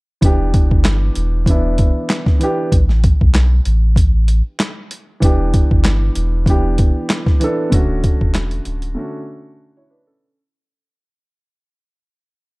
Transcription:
0.21 0.73 E1 loud
0.21 1.28 E3 medium
0.21 1.29 B3 medium
0.21 1.30 D4 medium
0.21 kick loud
0.21 closed hi-hat medium
0.25 1.30 G4 medium
0.54 kick loud
0.54 closed hi-hat medium
0.71 1.10 G1 loud
0.71 kick medium
0.85 snare loud
0.85 clap medium
0.85 closed hi-hat medium
1.15 1.92 E1 medium
1.15 closed hi-hat medium
1.46 2.27 E3 medium
1.46 2.28 B3 medium
1.46 2.28 D4 medium
1.46 kick loud
1.46 closed hi-hat medium
1.50 2.29 E4 medium
1.78 kick medium
1.78 closed hi-hat medium
2.09 snare loud
2.09 clap medium
2.09 closed hi-hat medium
2.26 kick loud
2.26 snare soft
2.39 2.67 E3 medium
2.39 2.68 B3 medium
2.39 2.68 D4 medium
2.39 2.69 G4 loud
2.39 closed hi-hat medium
2.72 3.14 A1 loud
2.72 kick loud
2.72 closed hi-hat loud
2.89 snare soft
3.04 kick loud
3.04 closed hi-hat medium
3.21 3.60 B1 medium
3.21 kick medium
3.35 snare loud
3.35 clap medium
3.35 closed hi-hat medium
3.65 4.42 A1 medium
3.65 closed hi-hat medium
3.96 kick medium
3.96 closed hi-hat medium
4.28 closed hi-hat medium
4.59 snare loud
4.59 clap medium
4.59 closed hi-hat medium
4.91 closed hi-hat medium
5.20 5.64 E1 loud
5.20 6.28 E3 medium
5.20 6.28 B3 medium
5.20 6.29 D4 medium
5.20 kick loud
5.20 closed hi-hat loud
5.24 6.30 G4 medium
5.54 kick medium
5.54 closed hi-hat medium
5.71 6.10 G1 medium
5.71 kick medium
5.84 snare loud
5.84 clap medium
5.84 closed hi-hat medium
6.15 6.92 E1 medium
6.15 closed hi-hat medium
6.46 7.27 E3 medium
6.46 7.28 B3 medium
6.46 7.28 D4 medium
6.46 kick medium
6.46 closed hi-hat medium
6.50 7.29 G4 medium
6.78 kick medium
6.78 closed hi-hat medium
7.10 snare loud
7.10 clap medium
7.10 closed hi-hat medium
7.26 kick loud
7.26 snare soft
7.40 7.67 E3 medium
7.40 7.68 B3 medium
7.40 7.69 D4 medium
7.40 7.69 A4 medium
7.40 closed hi-hat medium
7.70 8.13 D1 loud
7.70 8.78 D3 medium
7.70 8.78 A3 medium
7.70 8.79 C#4 medium
7.70 8.80 F#4 medium
7.70 kick loud
7.70 closed hi-hat loud
8.04 kick loud
8.04 closed hi-hat medium
8.21 8.60 E1 loud
8.21 kick medium
8.34 snare loud
8.34 clap medium
8.34 closed hi-hat medium
8.51 closed hi-hat medium
8.65 8.96 D1 medium
8.65 closed hi-hat medium
8.82 closed hi-hat soft
8.95 9.76 D3 medium
8.95 9.77 A3 medium
8.95 9.60 C#4 medium
8.95 9.61 F#4 medium
9.77 9.91 E4 medium
9.77 9.90 C#5 medium
9.90 10.07 D4 medium
9.90 10.07 B4 medium
10.07 10.37 C#4 medium
10.07 10.37 A4 medium

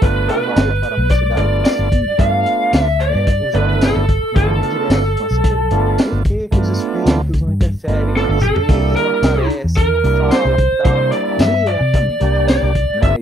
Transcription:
0.01 0.27 G1 medium
0.01 0.71 A3 medium
0.01 0.71 B3 medium
0.01 0.72 D4 medium
0.01 0.72 F4 medium
0.01 0.29 B4 medium
0.01 kick loud
0.01 closed hi-hat medium
0.29 1.11 B4 medium
0.29 closed hi-hat medium
0.56 0.82 G1 medium
0.56 snare loud
0.56 closed hi-hat medium
0.56 tambourine loud
0.83 closed hi-hat medium
0.98 1.35 B1 medium
1.10 1.37 D5 loud
1.10 kick medium
1.10 closed hi-hat medium
1.36 1.63 G1 medium
1.36 1.88 A3 medium
1.36 1.89 B3 medium
1.36 1.89 D4 medium
1.36 1.89 F4 medium
1.36 1.63 D5 medium
1.36 closed hi-hat medium
1.65 2.21 D5 loud
1.65 snare loud
1.65 closed hi-hat medium
1.65 tambourine loud
1.79 2.04 G1 medium
1.92 kick medium
1.92 closed hi-hat medium
2.06 muted fingered electric bass stroke soft
2.18 2.44 G2 medium
2.18 2.88 A3 medium
2.18 2.88 B3 medium
2.18 2.88 D4 medium
2.18 2.88 F4 medium
2.18 2.73 F5 loud
2.18 kick loud
2.18 closed hi-hat medium
2.46 closed hi-hat medium
2.73 3.12 D2 medium
2.73 3.01 E5 loud
2.73 snare loud
2.73 closed hi-hat medium
2.73 tambourine loud
3.00 3.55 D5 loud
3.00 closed hi-hat medium
3.15 3.40 G2 medium
3.27 kick medium
3.27 closed hi-hat medium
3.42 muted fingered electric bass stroke soft
3.53 3.93 G1 medium
3.53 4.05 A3 medium
3.53 4.05 B3 medium
3.53 4.06 D4 medium
3.53 4.06 E4 medium
3.53 3.83 B4 medium
3.53 closed hi-hat medium
3.81 4.36 A4 medium
3.81 snare loud
3.81 closed hi-hat medium
3.81 tambourine loud
3.96 4.21 G1 medium
4.09 kick medium
4.09 closed hi-hat medium
4.23 muted fingered electric bass stroke soft
4.34 4.61 G1 loud
4.34 5.04 A3 medium
4.34 5.04 B3 medium
4.34 5.05 D4 medium
4.34 5.05 F4 medium
4.34 5.95 A4 medium
4.34 kick loud
4.34 closed hi-hat medium
4.63 closed hi-hat medium
4.90 5.15 G1 medium
4.90 snare loud
4.90 closed hi-hat medium
4.90 tambourine loud
5.17 closed hi-hat medium
5.31 5.68 B1 medium
5.44 kick medium
5.44 closed hi-hat medium
5.71 5.96 G1 medium
5.71 6.23 A3 medium
5.71 6.23 B3 medium
5.71 6.23 D4 medium
5.71 6.23 F4 medium
5.71 closed hi-hat medium
5.98 snare loud
5.98 closed hi-hat medium
5.98 tambourine loud
6.12 6.38 G1 medium
6.25 kick medium
6.25 closed hi-hat medium
6.40 muted fingered electric bass stroke soft
6.51 6.78 G2 medium
6.51 7.21 A3 medium
6.51 7.21 B3 medium
6.51 7.21 D4 medium
6.51 7.22 F4 medium
6.51 kick loud
6.51 closed hi-hat medium
6.80 closed hi-hat medium
7.06 7.45 D2 medium
7.06 snare loud
7.06 closed hi-hat medium
7.06 tambourine loud
7.34 kick medium
7.34 closed hi-hat medium
7.48 7.73 G2 medium
7.61 kick medium
7.61 closed hi-hat medium
7.74 muted fingered electric bass stroke soft
7.87 8.26 G1 medium
7.87 8.39 A3 medium
7.87 8.39 B3 medium
7.87 8.40 D4 medium
7.87 8.40 F4 medium
7.87 closed hi-hat medium
8.16 8.42 A4 medium
8.16 snare medium
8.29 8.54 G1 medium
8.41 8.96 A4 medium
8.41 mid tom medium
8.56 floor tom medium
8.69 8.94 C2 medium
8.69 9.38 G3 medium
8.69 9.38 A#3 medium
8.69 9.39 D4 medium
8.69 9.39 E4 medium
8.69 kick loud
8.69 closed hi-hat medium
8.69 splash medium
8.96 9.46 A#4 medium
8.96 closed hi-hat medium
9.22 9.48 C2 loud
9.22 snare loud
9.22 closed hi-hat medium
9.22 tambourine loud
9.50 closed hi-hat medium
9.64 10.02 E2 medium
9.77 10.33 A#4 medium
9.77 kick medium
9.77 closed hi-hat medium
10.03 10.30 C2 medium
10.03 10.55 G3 medium
10.03 10.56 A#3 medium
10.03 10.56 D4 medium
10.03 10.56 E4 medium
10.03 closed hi-hat medium
10.31 10.84 C5 medium
10.31 snare loud
10.31 closed hi-hat medium
10.31 tambourine loud
10.45 10.71 C2 medium
10.58 kick medium
10.58 closed hi-hat medium
10.84 11.11 C3 medium
10.84 11.54 G3 medium
10.84 11.54 A#3 medium
10.84 11.55 D4 medium
10.84 11.55 E4 medium
10.84 11.12 C5 medium
10.84 kick loud
10.84 closed hi-hat medium
11.12 11.40 D5 medium
11.12 closed hi-hat medium
11.39 11.78 G2 medium
11.39 11.68 E5 medium
11.39 snare loud
11.39 closed hi-hat medium
11.39 tambourine loud
11.66 12.48 D5 medium
11.66 closed hi-hat medium
11.81 12.06 C3 medium
11.94 kick medium
11.94 closed hi-hat medium
12.08 muted fingered electric bass stroke soft
12.20 12.60 C2 medium
12.20 12.72 G3 medium
12.20 12.73 A#3 medium
12.20 12.73 D4 medium
12.20 12.73 G4 medium
12.20 closed hi-hat medium
12.48 13.03 D5 medium
12.48 snare loud
12.48 closed hi-hat medium
12.48 tambourine loud
12.62 12.88 C2 medium
12.75 kick medium
12.75 closed hi-hat medium
12.90 muted fingered electric bass stroke soft
13.01 13.16 G1 loud
13.01 13.16 A3 medium
13.01 13.16 B3 medium
13.01 13.16 D4 medium
13.01 13.16 F4 medium
13.01 13.16 E5 loud
13.01 kick loud
13.01 closed hi-hat medium

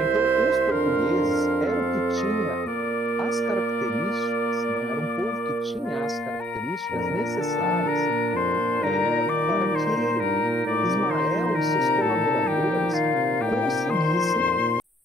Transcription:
0.00 0.66 C2 medium
0.00 0.71 E4 soft
0.00 0.73 C5 medium
0.00 0.24 E5 medium
0.00 1.65 C6 soft
0.24 0.72 E5 medium
0.70 2.63 F2 medium
0.70 1.67 D4 medium
0.70 1.68 A#4 medium
0.70 1.66 F5 soft
1.66 2.67 C4 soft
1.66 2.67 A4 medium
1.66 2.15 F5 soft
1.66 2.65 C6 soft
2.17 2.69 D#5 medium
2.66 6.53 A#2 soft
2.66 6.57 A#3 soft
2.66 6.37 A#4 medium
2.66 5.67 D5 soft
2.66 5.59 D6 soft
5.82 6.42 F4 soft
5.82 6.42 F5 medium
6.40 7.41 A#4 medium
6.40 7.40 A#5 medium
6.91 7.16 F2 medium
6.91 10.62 A#2 medium
6.91 8.84 D4 medium
7.15 7.40 A#2 soft
7.38 7.63 D3 soft
7.38 7.89 A4 medium
7.38 7.89 A5 medium
7.62 7.87 F3 soft
7.86 8.11 D3 medium
7.86 8.35 A#4 medium
7.86 8.38 A#5 medium
8.10 8.35 A#2 medium
8.34 8.59 F2 medium
8.34 8.85 C5 medium
8.34 8.85 C6 medium
8.58 8.81 A#2 soft
8.81 9.06 G2 medium
8.81 14.80 D#4 medium
8.81 9.31 A#4 medium
8.81 9.31 A#5 medium
9.05 9.29 A#2 medium
9.27 9.53 D#3 medium
9.27 9.77 D5 medium
9.27 9.77 D6 medium
9.51 9.75 G3 medium
9.74 9.99 D#3 medium
9.74 10.21 C5 medium
9.74 10.23 C6 medium
9.97 10.22 A#2 medium
10.20 10.44 G2 medium
10.20 10.65 A#4 medium
10.20 10.46 A#5 medium
10.43 10.65 A#2 soft
10.65 10.89 A2 medium
10.65 14.80 A#2 medium
10.65 11.12 D5 medium
10.65 11.12 D6 medium
10.88 11.11 C3 medium
11.10 11.34 D#3 medium
11.10 11.57 C5 medium
11.10 11.58 C6 medium
11.32 11.57 F3 medium
11.55 11.80 D#3 medium
11.55 12.02 A#4 medium
11.55 12.03 A#5 medium
11.79 12.03 C3 medium
12.01 12.27 A2 medium
12.01 12.49 A4 medium
12.01 12.49 A5 medium
12.25 12.47 C3 soft
12.47 12.72 D#3 medium
12.47 12.94 G4 medium
12.47 12.96 G5 medium
12.71 12.94 F3 medium
12.93 13.18 D#3 medium
12.93 13.42 F4 medium
12.93 13.43 F5 medium
13.16 13.43 C3 medium
13.41 13.67 A2 medium
13.41 13.91 G4 medium
13.41 13.90 G5 medium
13.66 13.90 C3 medium
13.89 14.14 D#3 medium
13.89 14.80 C5 medium
13.89 14.80 C6 medium
14.12 14.34 F3 medium
14.35 14.59 F2 medium
14.57 14.80 A#2 medium

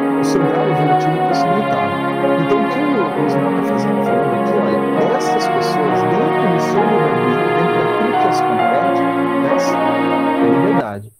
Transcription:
0.00 1.28 D#2 soft
0.00 1.32 B2 soft
0.00 0.83 D#3 soft
0.00 1.28 D#3 soft
0.00 1.32 D#3 soft
0.00 1.36 D#3 soft
0.00 0.38 A#3 soft
0.00 0.41 C#4 soft
0.00 1.07 C#4 soft
0.00 3.15 C#4 soft
0.00 1.36 D#4 soft
0.00 0.85 G#4 medium
0.00 1.36 D#5 soft
0.00 0.82 G#5 medium
0.00 1.36 B5 soft
0.19 0.63 F#4 soft
0.41 0.84 B3 soft
0.41 1.28 C#4 soft
0.41 1.32 F#4 soft
0.41 1.28 B4 soft
0.64 1.36 F#4 soft
0.85 1.31 B3 soft
0.85 1.31 F#4 soft
0.85 1.28 F#5 medium
1.09 1.53 C#4 soft
1.31 3.11 C#2 soft
1.31 3.14 C#2 soft
1.31 3.13 C#3 soft
1.31 3.14 C#3 soft
1.31 3.15 F3 soft
1.31 3.12 G#3 soft
1.31 2.22 C#4 soft
1.31 2.23 F4 soft
1.31 2.19 F5 medium
1.54 2.91 C#4 soft
1.78 2.68 G#4 soft
2.22 3.61 C#4 soft
2.22 3.11 C#4 soft
2.22 2.68 C#4 soft
2.22 3.14 F4 soft
2.22 3.11 G#4 soft
2.22 3.57 C#5 soft
2.22 4.05 C#5 soft
2.46 3.19 F4 soft
2.69 3.16 B3 soft
2.69 3.19 G#4 soft
2.92 3.37 C#4 soft
3.15 4.93 C#2 soft
3.15 4.94 C#2 soft
3.15 4.93 C#3 soft
3.15 5.01 C#3 soft
3.15 4.97 F#3 soft
3.15 3.60 F#3 soft
3.15 4.07 A#3 soft
3.15 4.05 C#4 soft
3.15 8.42 A#4 soft
3.38 4.74 C#4 soft
3.61 4.06 G#3 soft
3.61 4.51 A#4 soft
3.84 7.74 F#3 soft
4.06 4.96 G#3 soft
4.06 4.95 C#4 soft
4.06 4.93 C#4 soft
4.06 4.53 C#4 soft
4.06 4.98 F4 medium
4.06 4.93 A#4 soft
4.06 5.01 C#5 soft
4.06 4.93 F5 medium
4.52 4.97 B3 soft
4.52 5.43 A#4 soft
4.76 5.01 C#4 soft
4.96 7.66 D#2 soft
4.96 7.70 D#2 soft
4.96 7.70 D#3 soft
4.96 8.64 D#3 soft
4.96 8.42 D#3 soft
4.96 6.80 F#3 soft
4.96 5.89 A#3 soft
4.96 5.43 D#4 soft
4.96 5.89 F#4 soft
4.96 5.39 D#5 medium
5.21 6.58 A#3 soft
5.42 5.90 F4 medium
5.42 5.89 A#4 soft
5.42 5.86 F5 medium
5.67 9.57 D#4 soft
5.88 7.34 A#2 soft
5.88 6.33 A#3 soft
5.88 6.80 D#4 soft
5.88 6.80 F#4 medium
5.88 6.75 F#5 medium
6.34 8.56 A#3 soft
6.78 7.24 F3 soft
6.78 8.56 F#3 soft
6.78 8.57 A#3 soft
6.78 8.60 F4 soft
6.78 8.15 G#4 medium
6.78 8.57 A#4 soft
6.78 8.10 G#5 medium
7.03 8.37 A#3 soft
7.25 7.69 F3 soft
7.69 8.59 B1 soft
7.69 8.58 B2 soft
7.69 8.13 D#3 soft
7.69 8.14 A#4 soft
8.13 8.59 D#3 medium
8.13 8.62 F#4 medium
8.13 9.04 A#4 soft
8.13 8.56 F#5 medium
8.38 8.81 A#3 soft
8.59 10.81 A#1 medium
8.59 10.81 A#1 soft
8.59 10.81 A#2 medium
8.59 10.81 C#3 medium
8.59 9.51 F3 soft
8.59 10.81 A#3 medium
8.59 9.49 C#4 soft
8.59 9.48 C#4 soft
8.59 9.50 F4 medium
8.59 9.46 F5 medium
9.06 9.50 A#4 soft
9.28 9.72 F4 soft
9.49 10.81 F2 soft
9.49 10.38 C#4 medium
9.49 10.81 C#4 medium
9.49 10.40 D#4 medium
9.49 9.96 F#4 medium
9.49 9.95 A#4 soft
9.49 10.81 C#5 medium
9.73 10.81 F4 soft
9.94 10.81 F3 medium
9.94 10.81 A#4 soft
10.18 10.63 A#3 soft
10.39 10.81 C#3 soft
10.39 10.81 F3 soft
10.39 10.81 A#3 medium
10.39 10.81 A#3 soft
10.39 10.81 C#4 soft
10.39 10.81 A#4 soft

